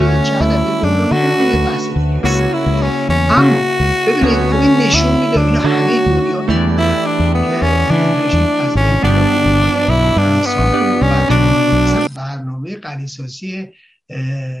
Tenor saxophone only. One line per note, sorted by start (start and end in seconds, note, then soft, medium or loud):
0.00 0.42 C#4 medium
0.41 0.85 E4 medium
0.83 1.13 D4 medium
1.12 1.96 F#4 loud
2.25 2.55 F#4 loud
2.54 2.83 E4 medium
2.82 3.09 C#4 medium
3.10 3.40 C#4 loud
3.38 4.25 F#4 loud
4.23 4.53 B3 medium
4.52 4.96 C#4 loud
4.94 5.38 E4 medium
5.36 5.67 D4 medium
5.65 6.49 F#4 loud
6.78 7.08 E4 loud
7.06 7.34 D4 loud
7.34 7.64 B3 medium
7.62 7.92 C#4 medium
7.91 8.75 D4 loud
8.76 9.02 C#4 medium
9.04 9.91 D4 loud
9.89 10.19 E4 loud
10.18 10.47 D4 loud
10.46 11.04 B3 medium
11.02 11.30 C#4 medium
11.31 12.07 D4 loud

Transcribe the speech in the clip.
چه هدفی رو دنبال می‌کنه اون یه بحث دیگه است. اما ببینید خب این نشون میده اینا همه دنیا می‌دونن که رژیم از ابتدا به دنبال ساخت بمب اتمی بوده. اصلا برنامه غنیسازی